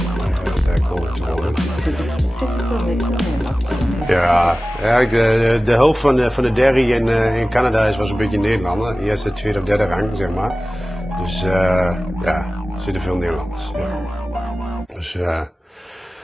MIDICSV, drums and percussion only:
0, 0, Header, 1, 2, 480
1, 0, Start_track
1, 0, Key_signature, -6, "minor"
1, 0, Tempo, 405405
1, 912, Time_signature, 4, 2, 24, 8
1, 17597, End_track
2, 0, Start_track
2, 0, Title_t, "Drums"
2, 191, Note_on_c, 9, 37, 56
2, 191, Note_on_c, 9, 42, 47
2, 232, Note_off_c, 9, 42, 0
2, 232, Note_on_c, 9, 42, 60
2, 271, Note_off_c, 9, 42, 0
2, 271, Note_on_c, 9, 42, 75
2, 310, Note_off_c, 9, 37, 0
2, 314, Note_on_c, 9, 36, 58
2, 390, Note_off_c, 9, 42, 0
2, 432, Note_on_c, 9, 42, 79
2, 433, Note_off_c, 9, 36, 0
2, 550, Note_off_c, 9, 42, 0
2, 554, Note_on_c, 9, 37, 80
2, 554, Note_on_c, 9, 38, 35
2, 671, Note_on_c, 9, 46, 94
2, 672, Note_off_c, 9, 37, 0
2, 672, Note_off_c, 9, 38, 0
2, 672, Note_on_c, 9, 36, 105
2, 790, Note_off_c, 9, 36, 0
2, 790, Note_off_c, 9, 46, 0
2, 912, Note_on_c, 9, 36, 114
2, 912, Note_on_c, 9, 42, 81
2, 1030, Note_off_c, 9, 36, 0
2, 1031, Note_off_c, 9, 42, 0
2, 1152, Note_on_c, 9, 37, 57
2, 1152, Note_on_c, 9, 42, 53
2, 1271, Note_off_c, 9, 37, 0
2, 1271, Note_off_c, 9, 42, 0
2, 1392, Note_on_c, 9, 42, 80
2, 1510, Note_off_c, 9, 42, 0
2, 1632, Note_on_c, 9, 37, 53
2, 1632, Note_on_c, 9, 42, 51
2, 1750, Note_off_c, 9, 37, 0
2, 1750, Note_off_c, 9, 42, 0
2, 1872, Note_on_c, 9, 38, 115
2, 1872, Note_on_c, 9, 42, 76
2, 1990, Note_off_c, 9, 38, 0
2, 1990, Note_off_c, 9, 42, 0
2, 2112, Note_on_c, 9, 36, 60
2, 2112, Note_on_c, 9, 37, 53
2, 2112, Note_on_c, 9, 42, 49
2, 2153, Note_off_c, 9, 42, 0
2, 2153, Note_on_c, 9, 42, 65
2, 2192, Note_off_c, 9, 42, 0
2, 2192, Note_on_c, 9, 42, 79
2, 2230, Note_off_c, 9, 36, 0
2, 2230, Note_off_c, 9, 37, 0
2, 2311, Note_off_c, 9, 42, 0
2, 2352, Note_on_c, 9, 42, 79
2, 2471, Note_off_c, 9, 42, 0
2, 2592, Note_on_c, 9, 36, 104
2, 2592, Note_on_c, 9, 46, 98
2, 2710, Note_off_c, 9, 36, 0
2, 2711, Note_off_c, 9, 46, 0
2, 2832, Note_on_c, 9, 42, 80
2, 2951, Note_off_c, 9, 42, 0
2, 3072, Note_on_c, 9, 37, 53
2, 3072, Note_on_c, 9, 42, 56
2, 3190, Note_off_c, 9, 37, 0
2, 3190, Note_off_c, 9, 42, 0
2, 3312, Note_on_c, 9, 42, 81
2, 3430, Note_off_c, 9, 42, 0
2, 3552, Note_on_c, 9, 37, 51
2, 3552, Note_on_c, 9, 46, 65
2, 3670, Note_off_c, 9, 37, 0
2, 3670, Note_off_c, 9, 46, 0
2, 3791, Note_on_c, 9, 38, 113
2, 3791, Note_on_c, 9, 42, 82
2, 3910, Note_off_c, 9, 38, 0
2, 3910, Note_off_c, 9, 42, 0
2, 4032, Note_on_c, 9, 37, 54
2, 4032, Note_on_c, 9, 42, 49
2, 4073, Note_off_c, 9, 42, 0
2, 4073, Note_on_c, 9, 42, 66
2, 4112, Note_off_c, 9, 42, 0
2, 4112, Note_on_c, 9, 42, 84
2, 4150, Note_off_c, 9, 37, 0
2, 4154, Note_on_c, 9, 36, 58
2, 4230, Note_off_c, 9, 42, 0
2, 4272, Note_off_c, 9, 36, 0
2, 4272, Note_on_c, 9, 42, 84
2, 4390, Note_off_c, 9, 42, 0
2, 4395, Note_on_c, 9, 37, 75
2, 4395, Note_on_c, 9, 38, 34
2, 4395, Note_on_c, 9, 48, 51
2, 4512, Note_on_c, 9, 36, 108
2, 4512, Note_on_c, 9, 46, 102
2, 4512, Note_on_c, 9, 47, 80
2, 4513, Note_off_c, 9, 37, 0
2, 4513, Note_off_c, 9, 38, 0
2, 4513, Note_off_c, 9, 48, 0
2, 4630, Note_off_c, 9, 36, 0
2, 4631, Note_off_c, 9, 46, 0
2, 4631, Note_off_c, 9, 47, 0
2, 4634, Note_on_c, 9, 42, 37
2, 4634, Note_on_c, 9, 45, 77
2, 4753, Note_off_c, 9, 42, 0
2, 4753, Note_off_c, 9, 45, 0
2, 17597, End_track
0, 0, End_of_file